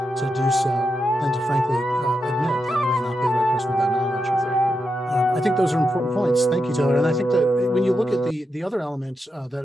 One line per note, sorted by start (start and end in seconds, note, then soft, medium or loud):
0.00 8.30 B2 soft
0.00 0.96 G5 medium
0.94 1.12 G#5 medium
1.12 1.66 A5 medium
1.65 1.83 A#5 medium
1.83 2.20 B5 medium
2.22 2.46 A5 medium
2.48 2.70 B5 medium
2.68 2.72 D6 medium
2.68 2.77 E6 medium
2.75 2.84 D6 medium
2.83 2.98 C6 medium
2.97 3.09 B5 medium
3.11 3.28 B5 medium
3.27 3.60 A5 medium
3.59 4.88 G5 loud
4.86 6.01 F#5 loud
5.99 8.30 B4 medium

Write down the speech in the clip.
to do so, then to frankly uh, admit that you may not be the right person with that knowledge. Exactly. Um, I think those are important points. Thank you, Taylor. And I think that uh, when you look at the the other element uh, that